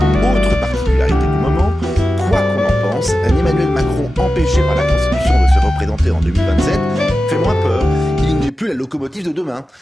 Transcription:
Already playing: upright bass D2
0.00 grand piano G2 E3 A3 D4 F#4, soprano saxophone F#4, ride
0.13 upright bass G1, soprano saxophone D5, ride
0.35 soprano saxophone D5
0.50 upright bass B1, hi-hat pedal, ride
0.62 snare
0.73 soprano saxophone B4, snare, ride
0.85 upright bass C2, soprano saxophone A4, ride
1.09 grand piano E3 A3 D4 F#5, soprano saxophone G4, kick, ride
1.23 upright bass D2
1.46 kick
1.59 upright bass E2, ride
1.82 grand piano B3 E4 F#4 G4, snare
1.96 upright bass F#2, soprano saxophone E4, hi-hat pedal, ride
2.19 soprano saxophone F#4, ride
2.32 upright bass G2, grand piano G3 C4 F#4 A4, soprano saxophone D5, ride
2.57 soprano saxophone D5
2.69 upright bass A2, hi-hat pedal, ride
2.92 soprano saxophone B4, ride
3.05 upright bass F#2, soprano saxophone A4, ride
3.29 soprano saxophone G4, kick, ride
3.43 upright bass D2, grand piano E3 A3 D4 F#4
3.79 upright bass B1, grand piano E3 A3 D4 F#4, hi-hat pedal, ride
4.16 upright bass C2, soprano saxophone B4, ride
4.39 kick, ride
4.43 soprano saxophone B4
4.52 upright bass D2, grand piano B3 E4 F#4 G4, soprano saxophone C5, ride
4.75 snare
4.79 soprano saxophone D5
4.88 upright bass B1, hi-hat pedal, ride
5.12 soprano saxophone E5, snare, ride
5.24 upright bass C2, soprano saxophone F#5, snare, ride
5.48 soprano saxophone G5, kick
5.62 upright bass D2, ride
5.98 upright bass E2, hi-hat pedal, ride
6.21 kick, ride
6.35 upright bass F#2, soprano saxophone E4, hi-hat pedal, ride
6.49 upright bass D2
6.58 upright bass B1, grand piano D3 G3 C4 E4, soprano saxophone F#4, snare, ride
6.73 upright bass G2
6.95 soprano saxophone C#5, snare
6.99 soprano saxophone D5
7.08 upright bass A2, soprano saxophone B4, hi-hat pedal, ride
7.31 grand piano C4 F#4 G4 A4, ride
7.44 upright bass F#2, soprano saxophone A4, ride
7.70 soprano saxophone G4
7.81 upright bass D2, grand piano E3 A3 D4 F#5, ride
8.18 upright bass B1, hi-hat pedal, ride
8.40 snare

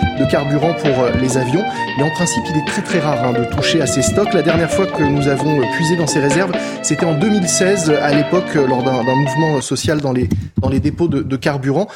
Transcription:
Already playing: 808-style bass G1, synth keys G2, analog synth pad G3 A#3 D4 A#4, violin section G5
0.17 synth keys D3, violin section E5, closed hi-hat
0.39 closed hi-hat
0.62 violin section D5, synth pluck F5
0.85 synth pluck E5, violin section E5, snare, clap
1.08 synth keys A#3, violin section D5, synth pluck D5, closed hi-hat
1.14 closed hi-hat
1.19 closed hi-hat
1.25 closed hi-hat
1.31 808-style bass G1, violin section A5, kick, closed hi-hat
1.42 closed hi-hat
1.53 violin section G5, closed hi-hat
1.76 synth keys A#2, analog synth pad F3 A#3, violin section A#5, closed hi-hat
1.87 snare
1.99 synth keys D3, synth pluck E5, violin section A#5, closed hi-hat
2.21 closed hi-hat
2.44 violin section A5
2.67 snare, clap, closed hi-hat
2.90 synth keys A#3, violin section D5, snare, clap, closed hi-hat
2.97 closed hi-hat
3.05 closed hi-hat
3.12 synth pluck D5, violin section F5, closed hi-hat
3.20 cross-stick, closed hi-hat
3.28 closed hi-hat
3.35 synth pluck A#4
3.58 808-style bass D2, synth keys D3, analog synth pad A3, violin section D5, kick, closed hi-hat
3.80 synth keys F3, violin section E5, closed hi-hat
4.03 closed hi-hat
4.26 violin section D5, synth pluck F5
4.49 synth pluck E5, violin section F5, snare, clap
4.71 synth keys D4, violin section D5, synth pluck D5, closed hi-hat
4.77 closed hi-hat
4.83 closed hi-hat
4.89 closed hi-hat
4.94 808-style bass D2, violin section A5, kick, closed hi-hat
5.06 closed hi-hat
5.17 violin section F5, closed hi-hat
5.40 808-style bass A1, synth keys A2, analog synth pad E3 C4, violin section A5, kick, closed hi-hat
5.62 808-style bass A1, synth keys C3, synth pluck E5, violin section A#5, closed hi-hat, open hi-hat
5.70 closed hi-hat
5.78 closed hi-hat
5.85 closed hi-hat
5.93 closed hi-hat
6.00 closed hi-hat
6.08 808-style bass A1, violin section A5, kick
6.31 synth pluck C5, snare, clap, closed hi-hat
6.53 808-style bass A1, synth keys A3, violin section D5, synth pluck E5, kick, snare, clap, closed hi-hat
6.76 violin section E5, closed hi-hat
6.99 808-style bass A2, kick
7.10 808-style bass A1, kick
7.21 808-style bass G1, synth keys G2, analog synth pad G3 A#3 D4 A#4, violin section G5, kick, closed hi-hat
7.44 synth keys D3, violin section E5, closed hi-hat
7.67 closed hi-hat
7.90 violin section D5, synth pluck F5
8.12 synth pluck E5, violin section E5, snare, clap
8.35 synth keys A#3, synth pluck D5, violin section D5, closed hi-hat
8.41 closed hi-hat
8.46 closed hi-hat
8.52 closed hi-hat
8.58 808-style bass G1, violin section A5, kick, closed hi-hat
8.69 closed hi-hat
8.80 violin section G5, closed hi-hat
9.03 synth keys A#2, analog synth pad F3, violin section A#5
9.26 synth keys D3, synth pluck E5, violin section A#5

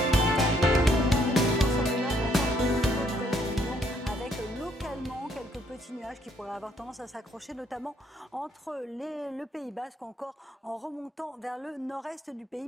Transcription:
Already playing: clean electric guitar F3 C4 F4 A4, fm electric piano C4 D4 F4 A4 C5 A5 C6, string machine A4 F5 A5 D6
0.13 analog synth bass A1, clean electric guitar A4, kick, closed hi-hat
0.26 horn section D4 F4 A4
0.38 analog synth bass A1, clean electric guitar F4, fm electric piano G5, snare, cowbell
0.62 analog synth bass G1, fm electric piano C4 D4 F4 A4 C5 F5, clean electric guitar C4, horn section D4 F4 A4, mid tom
0.75 floor tom
0.86 analog synth bass A1, clean electric guitar G3, fm electric piano B3 C4 D#4 G4 B4, string machine G4 E5 B5, kick, closed hi-hat, cowbell
0.93 fm electric piano E4
1.11 clean electric guitar B3, kick, closed hi-hat
1.36 analog synth bass A1, fm electric piano C3 B3 E4 G4 B4, clean electric guitar D4, snare, closed hi-hat, tambourine, cowbell
1.48 clean electric guitar E4, closed hi-hat
1.61 analog synth bass A1, clean electric guitar B3, kick, closed hi-hat
1.85 clean electric guitar D4, closed hi-hat, cowbell
1.98 clean electric guitar E4
2.10 analog synth bass A1, clean electric guitar A4, closed hi-hat
2.34 analog synth bass A1, clean electric guitar E4, snare, closed hi-hat, tambourine, cowbell
2.59 analog synth bass G1, fm electric piano B3 C4 E4 G4 B4, clean electric guitar B3, open hi-hat
2.83 analog synth bass A1, clean electric guitar G3, fm electric piano B3 C4 E4 G4 B4, kick, closed hi-hat, cowbell
3.08 clean electric guitar B3, closed hi-hat
3.33 analog synth bass A1, fm electric piano C3 B3 E4 G4 B4, clean electric guitar E4, snare, closed hi-hat, tambourine, cowbell
3.45 closed hi-hat
3.57 analog synth bass A1, clean electric guitar B3, kick, closed hi-hat
3.82 clean electric guitar E4, kick, closed hi-hat, cowbell
4.06 analog synth bass A1, fm electric piano E4 C5, clean electric guitar A4, kick, closed hi-hat
4.31 analog synth bass A1, clean electric guitar E4, fm electric piano G4 E5, snare, closed hi-hat, tambourine, cowbell
4.56 analog synth bass G1, clean electric guitar B3, fm electric piano E4 C5, open hi-hat
4.80 analog synth bass A1, clean electric guitar F3, fm electric piano C4 D4 E4 A4 C5, string machine A4 F5 D6, kick, closed hi-hat, cowbell
4.87 fm electric piano F4
5.05 clean electric guitar C4, kick, closed hi-hat
5.29 analog synth bass A1, fm electric piano C4 D4 F4 A4 C5, clean electric guitar D4, snare, closed hi-hat, tambourine, cowbell
5.54 analog synth bass A1, clean electric guitar C4, kick, closed hi-hat
5.79 clean electric guitar D4, closed hi-hat, cowbell
6.03 analog synth bass A1, clean electric guitar A4, closed hi-hat
6.28 analog synth bass A1, clean electric guitar D4, snare, closed hi-hat, tambourine, cowbell
6.52 analog synth bass G1, fm electric piano C4 D4 F4 A4 C5, clean electric guitar C4, open hi-hat
6.77 analog synth bass A1, clean electric guitar F3, fm electric piano C4 D4 F4 A4 C5, string machine B5, kick, closed hi-hat, cowbell
7.02 clean electric guitar C4, closed hi-hat
7.14 closed hi-hat
7.26 analog synth bass A1, fm electric piano C4 D4 F4 A4 C5, clean electric guitar D4, snare, closed hi-hat, tambourine, cowbell
7.51 analog synth bass A1, clean electric guitar C4, kick, closed hi-hat
7.76 horn section D4 F4 A4, clean electric guitar D4, kick, closed hi-hat, cowbell
8.00 analog synth bass A1, clean electric guitar A4, kick, closed hi-hat
8.13 horn section D4 F4 A4
8.25 analog synth bass A1, clean electric guitar D4, snare, cowbell
8.49 analog synth bass G1, fm electric piano C4 D4 F4 A4 C5, clean electric guitar C4, horn section D4 F4 A4, snare
8.62 snare

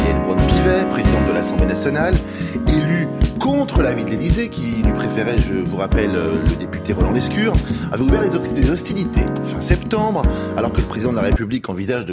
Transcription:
Already playing: fingered electric bass C#2, grand piano F#3 G#3 B3 D#4
0.00 grand piano C#4
0.05 grand piano D#4
0.37 fingered electric bass C#2, grand piano F#3 G#3 B3 C#4, kick, snare
0.46 grand piano F#3 G#3 D#4
0.51 fingered electric bass C#2, grand piano B3 C#4, kick, snare
0.58 grand piano D#4
1.04 fingered electric bass C#2, grand piano F#3 G#3 B3 C#4, kick, snare, crash
1.13 grand piano D#4
1.58 grand piano F#2 G#3 A#3 C#4 D#4, kick, closed hi-hat
1.86 open hi-hat
2.01 high conga
2.13 kick, snare, closed hi-hat, muted conga
2.40 open hi-hat, low conga
2.55 high conga
2.65 grand piano C#3 F#3 G#3 B3 D#4, kick, closed hi-hat, muted conga
2.95 open hi-hat
3.21 kick, snare, closed hi-hat, high conga
3.36 high conga
3.48 open hi-hat, muted conga, low conga
3.74 grand piano B2 F#3 A#3 C#4 D#4, kick, closed hi-hat, muted conga
4.01 open hi-hat, muted conga
4.17 high conga
4.29 kick, snare, closed hi-hat, muted conga
4.57 open hi-hat, muted conga, low conga
4.73 high conga
4.82 grand piano C#3 F#3 G#3 B3 D#4, kick, closed hi-hat
5.11 open hi-hat
5.38 kick, snare, closed hi-hat, muted conga, high conga
5.53 high conga
5.66 open hi-hat, muted conga, low conga
5.91 grand piano F#2 G#3 A#3 C#4 D#4, kick, closed hi-hat, muted conga
6.18 open hi-hat, muted conga
6.34 high conga
6.46 kick, snare, closed hi-hat
6.73 open hi-hat, muted conga, low conga
6.89 high conga
6.99 grand piano C#3 F#3 G#3 B3 D#4, kick, closed hi-hat, muted conga
7.28 open hi-hat, muted conga
7.54 kick, snare, closed hi-hat, muted conga, high conga
7.70 high conga
7.82 open hi-hat, muted conga, low conga
8.08 grand piano B2 F#3 A#3 C#4 D#4, kick, closed hi-hat, low conga
8.36 open hi-hat
8.51 high conga
8.62 kick, snare, closed hi-hat, muted conga
8.90 open hi-hat, muted conga, low conga
9.05 high conga
9.15 grand piano C#3 F#3 G#3 B3 D#4, kick, closed hi-hat
9.44 open hi-hat
9.70 kick, snare, closed hi-hat, muted conga, high conga
9.86 high conga
9.97 open hi-hat, low conga
10.22 grand piano F#2 G#3 A#3 C#4 D#4, kick, closed hi-hat, muted conga
10.51 open hi-hat, muted conga
10.66 high conga
10.77 kick, snare, closed hi-hat, muted conga
11.04 open hi-hat, muted conga, low conga
11.21 high conga
11.30 grand piano C#3 F#3 G#3 B3 D#4, kick, closed hi-hat, muted conga

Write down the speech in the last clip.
Il y a Elbron Pivet, présidente de l'Assemblée nationale, élu contre l'avis de l'Élysée, qui lui préférait, je vous rappelle, le député Roland Lescure, avait ouvert des hostilités fin septembre, alors que le président de la République envisage de